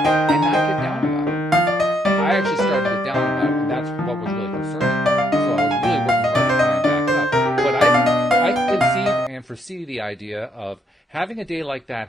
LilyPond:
<<
  \new Staff \with { instrumentName = "Grand piano" } { \time 3/4 \key c \minor \tempo 4 = 117 << { <c'' ees'' g''>8 bes''16 aes''16 <c'' ees'' g''>4 r4 | f''16 d''16 ees''8 d''16 bes'16 c''16 bes'16 b'16 c''16 d''8 | <ees' g' c''>2~ <ees' g' c''>8 r8 | c''8 d''16 f''16 ees''8 f''16 aes''16 g''8 f''16 ees''16 |
d''16 c''16 ees''8 d''8 c''8 bes'16 g'16 aes'8 | d''16 f''16 ees''8 f''8 g''16 ees''16 f''8 ees''8 | } \\ { r2. | r2. | r2. | g2. |
d'2. | d'2 c'4 | } >> }
  \new Staff \with { instrumentName = "Grand piano" } { \clef bass \time 3/4 \key c \minor ees8 d8 ees8 c8 d8 ees8 | f4 g4 g4 | c8 d8 ees8 f8 g8 ees8 | c4 d4 bes,4 |
c4 d4 c4 | b,4 b4 c4 | }
>>